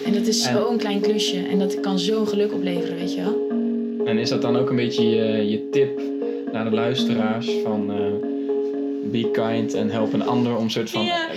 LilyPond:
\new Staff \with { instrumentName = "Kalimba" } { \time 7/4 \key bes \minor \tempo 4 = 121 bes4 aes'8 des'8 aes'8 des'8 aes'8 des'4 aes'8 des'8 bes'8 des'8 aes'8 | bes4 aes'8 des'8 aes'8 c'8 aes'8 des'4 aes'8 des'8 bes'8 c'8 aes'8 | bes4 aes'8 des'8 aes'8 des'8 aes'8 des'4 aes'8 des'8 bes'8 des'8 aes'8 | }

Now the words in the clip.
En dat is En- zo'n klein klusje. En dat kan zo'n geluk opleveren, weet je wel. En is dat dan ook een beetje je, je tip naar de luisteraars van eh, be kind en help een ander om soort van Ja.